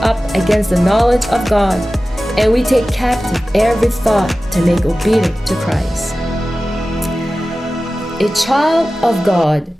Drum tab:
CC |----------------|----------------|----------------|x---------------|
HH |xxoxxxoxxxoxxxox|xxoxxxoxxxoxxxox|xxoxxxoxxxoxxxox|----------------|
SH |xxxxx-xxxxxxxxxx|xxxxx-xxxxxxxxxx|xxxxxxxxxxxxxxxx|----------------|
CP |----x-----x-x---|----x-----x-x---|----x-----x-x---|----------------|
SD |---r-------r----|---r---------r--|---r------rr----|----------------|
FT |----------------|----------------|----------------|o---------------|
BD |o---o---o---o---|o---o---o---o---|o---o---o---o---|o---------------|

CC |----------------|
HH |----------------|
SH |----------------|
CP |----------------|
SD |----------------|
FT |----------------|
BD |----------------|